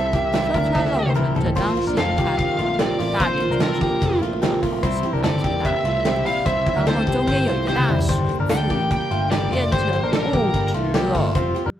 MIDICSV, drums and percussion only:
0, 0, Header, 1, 2, 480
1, 0, Start_track
1, 0, Tempo, 407886
1, 1844, Time_signature, 4, 2, 24, 8
1, 13770, End_track
2, 0, Start_track
2, 0, Title_t, "Drums"
2, 152, Note_on_c, 9, 42, 68
2, 157, Note_on_c, 9, 36, 93
2, 269, Note_off_c, 9, 42, 0
2, 274, Note_off_c, 9, 36, 0
2, 398, Note_on_c, 9, 38, 115
2, 399, Note_on_c, 9, 42, 86
2, 515, Note_off_c, 9, 38, 0
2, 517, Note_off_c, 9, 42, 0
2, 640, Note_on_c, 9, 36, 90
2, 641, Note_on_c, 9, 42, 67
2, 757, Note_off_c, 9, 36, 0
2, 758, Note_off_c, 9, 42, 0
2, 878, Note_on_c, 9, 38, 54
2, 883, Note_on_c, 9, 36, 84
2, 996, Note_off_c, 9, 38, 0
2, 999, Note_on_c, 9, 38, 56
2, 1001, Note_off_c, 9, 36, 0
2, 1116, Note_off_c, 9, 38, 0
2, 1240, Note_on_c, 9, 48, 67
2, 1358, Note_off_c, 9, 48, 0
2, 1359, Note_on_c, 9, 47, 88
2, 1477, Note_off_c, 9, 47, 0
2, 1603, Note_on_c, 9, 43, 94
2, 1720, Note_off_c, 9, 43, 0
2, 1720, Note_on_c, 9, 43, 91
2, 1837, Note_off_c, 9, 43, 0
2, 1840, Note_on_c, 9, 49, 94
2, 1843, Note_on_c, 9, 36, 94
2, 1958, Note_off_c, 9, 49, 0
2, 1961, Note_off_c, 9, 36, 0
2, 2082, Note_on_c, 9, 51, 54
2, 2199, Note_off_c, 9, 51, 0
2, 2319, Note_on_c, 9, 38, 117
2, 2321, Note_on_c, 9, 51, 73
2, 2437, Note_off_c, 9, 38, 0
2, 2439, Note_off_c, 9, 51, 0
2, 2564, Note_on_c, 9, 51, 61
2, 2566, Note_on_c, 9, 36, 88
2, 2682, Note_off_c, 9, 51, 0
2, 2683, Note_off_c, 9, 36, 0
2, 2809, Note_on_c, 9, 36, 89
2, 2809, Note_on_c, 9, 51, 76
2, 2926, Note_off_c, 9, 36, 0
2, 2927, Note_off_c, 9, 51, 0
2, 3045, Note_on_c, 9, 51, 58
2, 3162, Note_off_c, 9, 51, 0
2, 3284, Note_on_c, 9, 38, 124
2, 3287, Note_on_c, 9, 51, 81
2, 3402, Note_off_c, 9, 38, 0
2, 3404, Note_off_c, 9, 51, 0
2, 3532, Note_on_c, 9, 46, 69
2, 3532, Note_on_c, 9, 51, 62
2, 3649, Note_off_c, 9, 46, 0
2, 3649, Note_off_c, 9, 51, 0
2, 3765, Note_on_c, 9, 44, 65
2, 3765, Note_on_c, 9, 51, 72
2, 3766, Note_on_c, 9, 36, 100
2, 3882, Note_off_c, 9, 44, 0
2, 3883, Note_off_c, 9, 36, 0
2, 3883, Note_off_c, 9, 51, 0
2, 4004, Note_on_c, 9, 51, 55
2, 4122, Note_off_c, 9, 51, 0
2, 4241, Note_on_c, 9, 38, 113
2, 4243, Note_on_c, 9, 51, 73
2, 4359, Note_off_c, 9, 38, 0
2, 4360, Note_off_c, 9, 51, 0
2, 4486, Note_on_c, 9, 36, 91
2, 4489, Note_on_c, 9, 51, 55
2, 4604, Note_off_c, 9, 36, 0
2, 4607, Note_off_c, 9, 51, 0
2, 4730, Note_on_c, 9, 36, 93
2, 4736, Note_on_c, 9, 51, 81
2, 4847, Note_off_c, 9, 36, 0
2, 4854, Note_off_c, 9, 51, 0
2, 4974, Note_on_c, 9, 51, 60
2, 5091, Note_off_c, 9, 51, 0
2, 5213, Note_on_c, 9, 38, 120
2, 5215, Note_on_c, 9, 51, 80
2, 5330, Note_off_c, 9, 38, 0
2, 5333, Note_off_c, 9, 51, 0
2, 5447, Note_on_c, 9, 36, 83
2, 5453, Note_on_c, 9, 46, 68
2, 5453, Note_on_c, 9, 51, 57
2, 5565, Note_off_c, 9, 36, 0
2, 5571, Note_off_c, 9, 46, 0
2, 5571, Note_off_c, 9, 51, 0
2, 5686, Note_on_c, 9, 36, 103
2, 5689, Note_on_c, 9, 44, 61
2, 5689, Note_on_c, 9, 51, 68
2, 5803, Note_off_c, 9, 36, 0
2, 5806, Note_off_c, 9, 44, 0
2, 5807, Note_off_c, 9, 51, 0
2, 5920, Note_on_c, 9, 51, 54
2, 6038, Note_off_c, 9, 51, 0
2, 6166, Note_on_c, 9, 38, 108
2, 6168, Note_on_c, 9, 51, 73
2, 6284, Note_off_c, 9, 38, 0
2, 6286, Note_off_c, 9, 51, 0
2, 6404, Note_on_c, 9, 36, 84
2, 6405, Note_on_c, 9, 51, 55
2, 6522, Note_off_c, 9, 36, 0
2, 6522, Note_off_c, 9, 51, 0
2, 6648, Note_on_c, 9, 36, 88
2, 6654, Note_on_c, 9, 51, 74
2, 6765, Note_off_c, 9, 36, 0
2, 6771, Note_off_c, 9, 51, 0
2, 6884, Note_on_c, 9, 51, 61
2, 7002, Note_off_c, 9, 51, 0
2, 7122, Note_on_c, 9, 38, 118
2, 7125, Note_on_c, 9, 51, 75
2, 7240, Note_off_c, 9, 38, 0
2, 7242, Note_off_c, 9, 51, 0
2, 7369, Note_on_c, 9, 46, 66
2, 7369, Note_on_c, 9, 51, 54
2, 7486, Note_off_c, 9, 46, 0
2, 7486, Note_off_c, 9, 51, 0
2, 7602, Note_on_c, 9, 36, 106
2, 7602, Note_on_c, 9, 44, 62
2, 7602, Note_on_c, 9, 51, 72
2, 7719, Note_off_c, 9, 44, 0
2, 7720, Note_off_c, 9, 36, 0
2, 7720, Note_off_c, 9, 51, 0
2, 7842, Note_on_c, 9, 51, 53
2, 7844, Note_on_c, 9, 36, 98
2, 7959, Note_off_c, 9, 51, 0
2, 7962, Note_off_c, 9, 36, 0
2, 8082, Note_on_c, 9, 38, 115
2, 8084, Note_on_c, 9, 51, 72
2, 8200, Note_off_c, 9, 38, 0
2, 8202, Note_off_c, 9, 51, 0
2, 8318, Note_on_c, 9, 51, 56
2, 8320, Note_on_c, 9, 36, 90
2, 8436, Note_off_c, 9, 51, 0
2, 8438, Note_off_c, 9, 36, 0
2, 8561, Note_on_c, 9, 36, 90
2, 8562, Note_on_c, 9, 51, 78
2, 8679, Note_off_c, 9, 36, 0
2, 8680, Note_off_c, 9, 51, 0
2, 8797, Note_on_c, 9, 51, 60
2, 8915, Note_off_c, 9, 51, 0
2, 9039, Note_on_c, 9, 38, 58
2, 9155, Note_on_c, 9, 48, 66
2, 9157, Note_off_c, 9, 38, 0
2, 9272, Note_off_c, 9, 48, 0
2, 9280, Note_on_c, 9, 45, 95
2, 9398, Note_off_c, 9, 45, 0
2, 9402, Note_on_c, 9, 43, 88
2, 9519, Note_on_c, 9, 36, 105
2, 9519, Note_on_c, 9, 44, 59
2, 9520, Note_off_c, 9, 43, 0
2, 9520, Note_on_c, 9, 51, 71
2, 9637, Note_off_c, 9, 36, 0
2, 9637, Note_off_c, 9, 44, 0
2, 9637, Note_off_c, 9, 51, 0
2, 9754, Note_on_c, 9, 51, 54
2, 9871, Note_off_c, 9, 51, 0
2, 9997, Note_on_c, 9, 38, 112
2, 9999, Note_on_c, 9, 51, 74
2, 10114, Note_off_c, 9, 38, 0
2, 10116, Note_off_c, 9, 51, 0
2, 10241, Note_on_c, 9, 36, 83
2, 10242, Note_on_c, 9, 51, 56
2, 10358, Note_off_c, 9, 36, 0
2, 10359, Note_off_c, 9, 51, 0
2, 10484, Note_on_c, 9, 36, 91
2, 10489, Note_on_c, 9, 51, 80
2, 10601, Note_off_c, 9, 36, 0
2, 10607, Note_off_c, 9, 51, 0
2, 10724, Note_on_c, 9, 51, 60
2, 10841, Note_off_c, 9, 51, 0
2, 10963, Note_on_c, 9, 38, 127
2, 10966, Note_on_c, 9, 51, 83
2, 11081, Note_off_c, 9, 38, 0
2, 11083, Note_off_c, 9, 51, 0
2, 11212, Note_on_c, 9, 46, 73
2, 11212, Note_on_c, 9, 51, 56
2, 11329, Note_off_c, 9, 46, 0
2, 11329, Note_off_c, 9, 51, 0
2, 11442, Note_on_c, 9, 36, 103
2, 11443, Note_on_c, 9, 44, 56
2, 11443, Note_on_c, 9, 51, 67
2, 11560, Note_off_c, 9, 36, 0
2, 11561, Note_off_c, 9, 44, 0
2, 11561, Note_off_c, 9, 51, 0
2, 11682, Note_on_c, 9, 51, 57
2, 11799, Note_off_c, 9, 51, 0
2, 11920, Note_on_c, 9, 38, 118
2, 11922, Note_on_c, 9, 51, 70
2, 12038, Note_off_c, 9, 38, 0
2, 12039, Note_off_c, 9, 51, 0
2, 12161, Note_on_c, 9, 36, 89
2, 12161, Note_on_c, 9, 51, 56
2, 12278, Note_off_c, 9, 36, 0
2, 12278, Note_off_c, 9, 51, 0
2, 12402, Note_on_c, 9, 36, 90
2, 12404, Note_on_c, 9, 51, 78
2, 12520, Note_off_c, 9, 36, 0
2, 12521, Note_off_c, 9, 51, 0
2, 12641, Note_on_c, 9, 51, 65
2, 12759, Note_off_c, 9, 51, 0
2, 12876, Note_on_c, 9, 38, 126
2, 12878, Note_on_c, 9, 51, 81
2, 12993, Note_off_c, 9, 38, 0
2, 12996, Note_off_c, 9, 51, 0
2, 13120, Note_on_c, 9, 36, 87
2, 13124, Note_on_c, 9, 46, 70
2, 13124, Note_on_c, 9, 51, 61
2, 13238, Note_off_c, 9, 36, 0
2, 13242, Note_off_c, 9, 46, 0
2, 13242, Note_off_c, 9, 51, 0
2, 13356, Note_on_c, 9, 44, 66
2, 13357, Note_on_c, 9, 51, 71
2, 13359, Note_on_c, 9, 36, 99
2, 13474, Note_off_c, 9, 44, 0
2, 13475, Note_off_c, 9, 51, 0
2, 13476, Note_off_c, 9, 36, 0
2, 13603, Note_on_c, 9, 51, 52
2, 13720, Note_off_c, 9, 51, 0
2, 13770, End_track
0, 0, End_of_file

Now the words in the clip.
说穿了，我们整张星盘呢，大圆圈是个灵魂嘛，好，星盘是个大圆，然后中间有一个大十字。变成物质了，